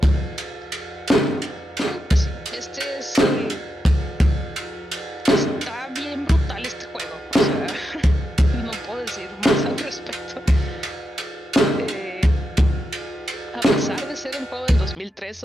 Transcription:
0.03 kick loud
0.03 ride medium
0.38 ride medium
0.72 ride medium
1.08 snare loud
1.08 ride medium
1.42 ride medium
1.77 snare soft
1.77 ride medium
2.10 kick medium
2.10 ride medium
2.46 ride medium
2.80 ride medium
3.15 snare loud
3.15 ride medium
3.50 ride medium
3.85 kick medium
3.85 ride medium
4.20 kick loud
4.20 ride medium
4.56 ride medium
4.91 ride medium
5.25 snare loud
5.25 ride medium
5.61 ride medium
5.96 ride medium
6.29 kick medium
6.29 ride medium
6.64 ride medium
7.00 ride medium
7.33 snare loud
7.33 ride medium
7.68 ride medium
8.04 kick medium
8.04 ride medium
8.38 kick medium
8.38 ride medium
8.73 ride medium
9.07 ride medium
9.43 snare loud
9.43 ride medium
9.78 ride medium
10.13 ride medium
10.47 kick medium
10.47 ride medium
10.83 ride medium
11.18 ride medium
11.53 snare loud
11.53 ride medium
11.88 ride medium
12.23 kick medium
12.23 ride medium
12.57 kick loud
12.57 ride medium
12.93 ride medium
13.28 ride medium
13.62 snare loud
13.62 ride medium
13.98 ride medium
14.32 ride medium
14.68 kick medium
14.68 ride medium

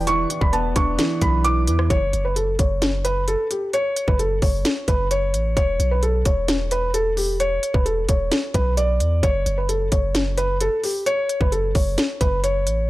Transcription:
0.00 0.26 E1 loud
0.00 0.07 E3 medium
0.00 1.87 E3 medium
0.00 0.52 B3 loud
0.00 0.76 D4 medium
0.00 1.87 E4 medium
0.00 1.87 G4 medium
0.00 1.87 D5 medium
0.07 0.28 E3 loud
0.07 0.39 C#6 loud
0.07 closed hi-hat medium
0.30 0.97 E3 medium
0.30 closed hi-hat medium
0.41 0.74 E1 loud
0.41 0.50 B5 medium
0.41 kick medium
0.52 1.67 B3 medium
0.52 0.71 A5 medium
0.52 closed hi-hat medium
0.76 0.98 E1 loud
0.76 1.90 D4 medium
0.76 1.19 C#6 medium
0.76 kick loud
0.76 cross-stick medium
0.76 closed hi-hat medium
0.98 1.20 E3 loud
0.98 snare loud
0.98 closed hi-hat medium
1.21 1.69 B1 loud
1.21 1.43 E3 medium
1.21 1.40 B5 medium
1.21 kick loud
1.21 closed hi-hat medium
1.44 1.66 E3 medium
1.44 1.88 D6 medium
1.44 closed hi-hat medium
1.67 1.89 E2 loud
1.67 1.91 E3 medium
1.67 closed hi-hat medium
1.79 cross-stick loud
1.90 2.12 F#1 loud
1.90 2.23 C#5 loud
1.90 kick loud
1.90 closed hi-hat medium
2.13 2.57 F#1 loud
2.13 closed hi-hat medium
2.25 2.34 B4 medium
2.36 2.54 A4 medium
2.36 closed hi-hat medium
2.59 3.36 F#1 loud
2.59 3.02 C#5 medium
2.59 kick medium
2.59 closed hi-hat medium
2.82 snare loud
2.82 closed hi-hat medium
3.05 3.23 B4 medium
3.05 closed hi-hat medium
3.28 3.46 A4 medium
3.28 closed hi-hat medium
3.51 3.69 G4 medium
3.51 closed hi-hat medium
3.73 4.06 C#5 loud
3.73 closed hi-hat medium
3.96 closed hi-hat medium
4.08 4.41 F#1 loud
4.08 4.17 B4 medium
4.08 kick medium
4.19 4.37 A4 medium
4.19 closed hi-hat medium
4.42 4.64 F#1 loud
4.42 4.85 C#5 medium
4.42 kick medium
4.42 open hi-hat medium
4.65 snare loud
4.65 closed hi-hat medium
4.88 5.35 F#1 loud
4.88 5.06 B4 medium
4.88 kick medium
4.88 closed hi-hat medium
5.11 5.54 C#5 medium
5.11 closed hi-hat medium
5.34 5.56 A1 loud
5.34 closed hi-hat medium
5.57 5.79 E1 loud
5.57 5.89 C#5 loud
5.57 kick loud
5.57 closed hi-hat medium
5.80 6.24 B1 loud
5.80 closed hi-hat medium
5.91 6.00 B4 medium
6.03 6.21 A4 medium
6.03 closed hi-hat medium
6.25 7.59 E1 loud
6.25 6.68 C#5 medium
6.25 kick loud
6.25 closed hi-hat medium
6.48 snare loud
6.48 closed hi-hat medium
6.71 6.90 B4 medium
6.71 closed hi-hat medium
6.94 7.12 A4 medium
6.94 closed hi-hat medium
7.17 7.35 G4 medium
7.17 open hi-hat medium
7.40 7.72 C#5 loud
7.40 closed hi-hat medium
7.63 closed hi-hat medium
7.74 8.07 E1 loud
7.74 7.83 B4 medium
7.74 kick medium
7.85 8.04 A4 medium
7.85 closed hi-hat medium
8.09 8.31 E1 loud
8.09 8.52 C#5 medium
8.09 kick medium
8.09 closed hi-hat medium
8.32 snare loud
8.32 closed hi-hat medium
8.54 9.02 B1 loud
8.54 8.73 B4 medium
8.54 kick medium
8.54 closed hi-hat medium
8.77 9.20 D5 medium
8.77 closed hi-hat medium
9.00 9.22 E2 medium
9.00 closed hi-hat medium
9.23 9.45 F#1 loud
9.23 9.55 C#5 loud
9.23 kick loud
9.23 closed hi-hat medium
9.46 9.90 F#1 loud
9.46 closed hi-hat medium
9.58 9.67 B4 medium
9.69 9.87 A4 medium
9.69 closed hi-hat medium
9.92 10.69 F#1 loud
9.92 10.35 C#5 medium
9.92 kick loud
9.92 closed hi-hat medium
10.15 snare loud
10.15 closed hi-hat medium
10.38 10.56 B4 medium
10.38 closed hi-hat medium
10.61 10.79 A4 medium
10.61 closed hi-hat medium
10.84 11.02 G4 medium
10.84 open hi-hat medium
11.06 11.39 C#5 loud
11.06 closed hi-hat medium
11.29 closed hi-hat medium
11.41 11.74 F#1 loud
11.41 11.50 B4 medium
11.41 kick medium
11.52 11.70 A4 medium
11.52 closed hi-hat medium
11.75 11.97 F#1 loud
11.75 12.18 C#5 medium
11.75 kick loud
11.75 open hi-hat medium
11.98 snare loud
11.98 closed hi-hat medium
12.21 12.68 F#1 loud
12.21 12.39 B4 medium
12.21 kick medium
12.21 closed hi-hat medium
12.44 12.87 C#5 medium
12.44 closed hi-hat medium
12.67 12.88 A1 medium
12.67 closed hi-hat medium

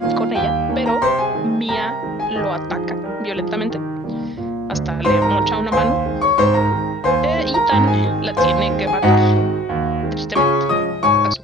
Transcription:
0.00 0.21 D#3 medium
0.00 0.21 A#3 medium
0.00 0.21 C#4 medium
0.00 0.32 F4 medium
0.00 0.25 F5 loud
0.35 0.64 D#2 medium
0.35 0.82 G4 medium
0.35 0.75 G5 medium
0.69 0.87 D#3 medium
0.69 0.87 A#3 soft
0.69 0.88 C#4 medium
0.86 1.01 A#4 medium
0.86 1.02 A#5 loud
1.02 1.30 C3 loud
1.02 1.18 C5 medium
1.02 1.18 C6 loud
1.19 1.66 G#4 medium
1.19 1.59 G#5 medium
1.35 1.53 D#3 medium
1.35 1.54 G#3 soft
1.35 1.54 C4 medium
1.69 1.97 C3 medium
1.69 2.16 A#4 medium
1.69 2.16 A#5 medium
2.03 2.21 D#3 soft
2.03 2.21 G#3 soft
2.03 2.21 C4 soft
2.20 2.36 G#4 medium
2.20 2.36 G#5 medium
2.35 2.62 D#3 medium
2.35 4.34 D#4 medium
2.35 2.64 G4 medium
2.35 3.97 D#5 medium
2.69 2.96 F3 medium
2.69 2.97 G#4 medium
3.04 3.30 G3 medium
3.04 3.31 A#4 medium
3.36 3.63 F3 medium
3.36 3.64 G#4 medium
3.70 3.99 D#3 medium
3.70 3.90 G4 soft
4.04 4.22 D#3 soft
4.04 4.22 G3 soft
4.04 4.23 A#3 soft
4.37 4.66 A#2 medium
4.71 4.98 D2 medium
4.71 4.98 D3 medium
5.05 5.33 G#2 loud
5.05 5.25 C4 medium
5.05 5.21 C5 medium
5.05 5.21 C6 loud
5.22 5.69 A#4 medium
5.22 5.69 A#5 loud
5.39 5.57 D#3 medium
5.39 5.58 G#3 medium
5.39 5.58 C4 medium
5.72 6.00 D#2 medium
5.72 6.19 C5 medium
5.72 6.19 G#5 medium
5.72 6.19 C6 loud
6.06 6.24 D#3 medium
6.06 6.24 G#3 medium
6.06 6.24 C4 medium
6.21 6.38 C#5 medium
6.21 6.38 C#6 loud
6.38 6.66 G#2 loud
6.38 6.58 C4 medium
6.38 6.54 C5 loud
6.38 6.55 C6 loud
6.54 7.01 A#4 medium
6.54 7.02 A#5 loud
6.71 6.90 D#3 medium
6.71 6.90 G#3 medium
6.71 6.90 C4 medium
7.04 7.32 D#2 medium
7.04 7.51 C5 medium
7.04 7.51 G#5 medium
7.04 7.51 C6 loud
7.37 7.56 D#3 medium
7.37 7.56 G#3 medium
7.37 7.56 C4 medium
7.54 7.86 A#4 medium
7.54 7.81 A#5 loud
7.71 7.99 G#2 loud
7.71 7.91 C4 medium
7.87 8.34 G#4 medium
7.87 8.35 G#5 loud
8.05 8.23 D#3 medium
8.05 8.23 G#3 medium
8.05 8.23 C4 medium
8.37 8.65 D#2 medium
8.37 8.84 C5 loud
8.37 8.84 G#5 medium
8.37 8.77 C6 loud
8.70 8.88 D#3 medium
8.70 8.89 G#3 medium
8.70 8.89 C4 medium
8.87 9.03 G#4 medium
8.87 9.04 G#5 loud
9.02 9.31 G#2 loud
9.02 9.23 C4 medium
9.02 9.99 F#4 medium
9.02 9.99 D#5 medium
9.02 9.82 F#5 loud
9.36 9.55 D#3 medium
9.36 9.55 G#3 medium
9.36 9.55 C4 medium
9.69 9.98 D#2 medium
10.03 10.21 D#3 medium
10.03 10.22 G#3 medium
10.03 10.22 C4 medium
10.35 10.64 C#3 loud
10.35 10.55 F4 medium
10.35 10.67 C#5 loud
10.35 10.67 G#5 loud
10.35 10.67 C#6 loud
10.69 10.87 F3 medium
10.69 10.88 G#3 medium
10.69 10.88 C#4 medium
10.69 11.01 D#5 medium
10.69 11.01 D#6 loud
11.03 11.31 G#2 medium
11.03 11.34 C#5 medium
11.03 11.34 G#5 medium
11.03 11.34 C#6 loud

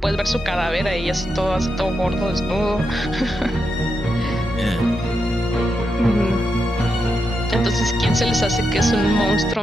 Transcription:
0.03 4.05 D#1 medium
0.03 0.12 D#2 medium
0.03 0.19 D#2 loud
0.03 0.12 D#2 medium
0.03 4.00 A#2 medium
0.03 4.00 F#3 medium
0.03 4.00 A#3 medium
0.03 0.28 A#3 medium
0.03 4.01 A#3 medium
0.03 4.00 D#4 medium
0.03 4.01 D#4 medium
0.03 4.00 F#4 medium
0.03 4.00 A#4 medium
0.03 0.75 D#5 medium
0.03 0.75 D#6 medium
0.29 0.37 D#2 soft
0.29 0.44 D#2 medium
0.29 0.37 D#2 medium
0.29 0.38 D#3 soft
0.54 0.69 D#2 medium
0.78 0.87 D#2 medium
0.78 0.95 D#2 medium
0.78 1.02 A#3 medium
0.78 1.04 F5 medium
0.78 1.04 F6 medium
1.03 1.12 D#2 medium
1.03 1.11 D#3 medium
1.03 1.20 D#3 medium
1.03 1.54 F#5 medium
1.03 1.53 F#6 medium
1.30 1.45 D#2 medium
1.53 1.62 D#2 medium
1.53 1.70 D#2 medium
1.53 1.77 A#3 medium
1.53 2.01 D#5 medium
1.53 2.03 D#6 medium
1.78 1.86 D#2 medium
1.78 1.88 D#2 medium
1.78 1.87 D#3 medium
1.78 1.94 D#3 medium
2.03 2.11 D#2 medium
2.03 2.19 D#2 medium
2.03 2.13 D#2 medium
2.03 2.27 A#3 medium
2.03 2.77 D#5 medium
2.03 2.78 D#6 medium
2.29 2.37 D#2 medium
2.29 2.44 D#2 medium
2.29 2.38 D#2 medium
2.29 2.37 D#3 medium
2.54 2.69 D#2 medium
2.78 2.86 D#2 medium
2.78 2.87 D#2 medium
2.78 2.94 D#2 loud
2.78 3.02 A#3 medium
2.78 3.04 G#5 medium
2.78 3.04 G#6 medium
3.03 3.11 D#2 medium
3.03 3.12 D#3 medium
3.03 3.19 D#3 medium
3.03 3.54 F#5 medium
3.03 3.54 F#6 medium
3.30 3.45 D#2 medium
3.53 3.61 D#2 medium
3.53 3.69 D#2 loud
3.53 3.62 D#2 medium
3.53 3.77 A#3 medium
3.53 4.04 A#5 medium
3.53 4.04 A#6 loud
3.78 3.87 D#2 medium
3.78 3.86 D#3 medium
3.78 3.94 D#3 medium
4.02 8.05 A#1 medium
4.02 4.13 A#1 loud
4.02 4.12 A#2 medium
4.02 4.19 A#2 loud
4.02 7.87 A#2 medium
4.02 8.04 F3 medium
4.02 7.87 F3 medium
4.02 8.00 A#3 medium
4.02 4.27 A#3 medium
4.02 8.00 A#3 medium
4.02 8.04 F4 medium
4.02 8.00 F4 medium
4.02 8.00 A#4 medium
4.02 4.77 C#5 loud
4.02 4.77 C#6 loud
4.28 4.37 A#1 medium
4.28 4.37 A#2 medium
4.28 4.44 A#2 medium
4.28 4.36 C#3 medium
4.54 4.69 A#2 medium
4.78 4.87 A#1 loud
4.78 4.87 A#2 medium
4.78 4.94 A#2 loud
4.78 5.02 A#3 loud
4.78 5.04 D#5 medium
4.78 5.03 D#6 loud
5.03 5.12 A#1 medium
5.03 5.12 A#2 medium
5.03 5.12 C#3 medium
5.03 5.19 A#3 medium
5.03 5.54 F5 medium
5.03 5.54 F6 loud
5.30 5.45 A#2 medium
5.53 5.62 A#1 medium
5.53 5.62 A#2 medium
5.53 5.69 A#2 medium
5.53 5.78 A#3 loud
5.53 6.03 C#5 medium
5.53 6.02 C#6 medium
5.79 5.87 A#1 medium
5.79 5.88 A#2 medium
5.79 5.87 C#3 medium
5.79 5.94 A#3 medium
6.04 6.12 A#1 loud
6.04 6.12 A#2 loud
6.04 6.20 A#2 loud
6.04 6.28 A#3 medium
6.04 6.78 C#5 loud
6.04 6.77 C#6 loud
6.29 6.37 A#1 medium
6.29 6.38 A#2 medium
6.29 6.45 A#2 medium
6.29 6.38 C#3 medium
6.55 6.70 A#2 medium
6.79 6.87 A#1 loud
6.79 6.87 A#2 medium
6.79 6.94 A#2 loud
6.79 7.03 A#3 loud
6.79 7.05 F#5 loud
6.79 7.04 F#6 loud
7.03 7.11 A#1 medium
7.03 7.12 A#2 medium
7.03 7.13 C#3 medium
7.03 7.19 A#3 medium
7.03 7.53 F5 medium
7.03 7.54 F6 loud
7.30 7.45 A#2 medium
7.52 7.62 A#1 loud
7.52 7.62 A#2 loud
7.52 7.70 A#2 medium
7.52 7.78 A#3 medium
7.52 8.03 A#5 loud
7.52 8.04 A#6 loud
7.79 7.87 A#1 medium
7.79 7.87 A#2 medium
7.79 7.88 C#3 medium
7.79 7.94 A#3 medium
8.03 9.54 D#1 medium
8.03 8.11 D#2 loud
8.03 8.12 D#2 loud
8.03 8.19 D#2 loud
8.03 9.54 A#2 medium
8.03 9.54 F#3 medium
8.03 8.27 A#3 medium
8.03 9.54 A#3 loud
8.03 9.54 A#3 medium
8.03 9.54 D#4 loud
8.03 9.54 F#4 medium
8.03 9.54 A#4 loud
8.03 8.79 F#5 loud
8.03 8.77 F#6 loud
8.28 8.36 D#2 medium
8.28 8.37 D#2 medium
8.28 8.44 D#2 medium
8.28 8.37 D#3 medium
8.54 8.69 D#2 medium
8.77 8.86 D#2 loud
8.77 8.94 D#2 loud
8.77 8.87 D#2 loud
8.77 9.02 A#3 loud
8.77 9.03 G#5 loud
8.77 9.04 G#6 loud
9.03 9.12 D#2 medium
9.03 9.11 D#3 medium
9.03 9.19 D#3 medium
9.03 9.53 A#5 loud
9.03 9.53 A#6 loud
9.29 9.44 D#2 medium

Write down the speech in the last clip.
puedes ver su cadáver ahí así todo, así todo gordo, desnudo. Eh. Entonces, ¿quién se les hace que es un monstruo